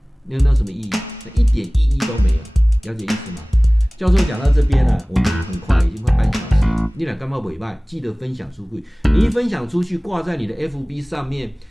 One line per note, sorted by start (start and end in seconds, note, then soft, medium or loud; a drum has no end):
0.40 kick medium
0.40 closed hi-hat medium
0.56 closed hi-hat soft
0.67 closed hi-hat medium
0.83 closed hi-hat medium
0.93 snare loud
0.93 clap medium
0.93 closed hi-hat medium
1.10 closed hi-hat soft
1.21 closed hi-hat medium
1.37 kick medium
1.37 closed hi-hat soft
1.48 closed hi-hat medium
1.64 closed hi-hat soft
1.75 kick medium
1.75 closed hi-hat medium
1.91 closed hi-hat soft
2.01 snare loud
2.01 clap medium
2.01 closed hi-hat medium
2.18 kick medium
2.18 closed hi-hat soft
2.29 closed hi-hat medium
2.45 closed hi-hat soft
2.56 kick loud
2.56 closed hi-hat medium
2.72 closed hi-hat medium
2.83 closed hi-hat medium
2.99 closed hi-hat medium
3.09 snare loud
3.09 clap medium
3.09 closed hi-hat medium
3.26 closed hi-hat soft
3.37 closed hi-hat medium
3.53 kick loud
3.53 closed hi-hat soft
3.64 kick medium
3.64 closed hi-hat medium
3.81 closed hi-hat soft
3.91 closed hi-hat medium
4.08 kick medium
4.08 closed hi-hat soft
4.18 snare loud
4.18 clap medium
4.18 closed hi-hat medium
4.35 closed hi-hat soft
4.45 kick loud
4.45 closed hi-hat medium
4.62 closed hi-hat soft
4.72 4.95 E1 loud
4.72 kick loud
4.72 closed hi-hat medium
4.89 closed hi-hat medium
5.00 closed hi-hat medium
5.16 5.25 B1 medium
5.16 closed hi-hat medium
5.26 5.40 E2 loud
5.26 snare medium
5.26 clap medium
5.26 closed hi-hat medium
5.42 closed hi-hat soft
5.53 muted slap bass stroke soft
5.53 closed hi-hat medium
5.69 5.79 E2 medium
5.69 kick loud
5.69 closed hi-hat soft
5.80 closed hi-hat medium
5.97 closed hi-hat soft
6.07 6.30 E1 medium
6.07 kick medium
6.07 closed hi-hat medium
6.24 closed hi-hat medium
6.34 muted slap bass stroke soft
6.34 snare medium
6.34 clap medium
6.34 closed hi-hat medium
6.51 6.60 G1 medium
6.51 kick medium
6.51 closed hi-hat soft
6.62 6.84 A1 medium
6.62 closed hi-hat medium
6.78 closed hi-hat soft
9.04 9.27 D2 loud
9.04 kick medium
9.04 closed hi-hat medium
9.21 closed hi-hat medium
9.32 closed hi-hat medium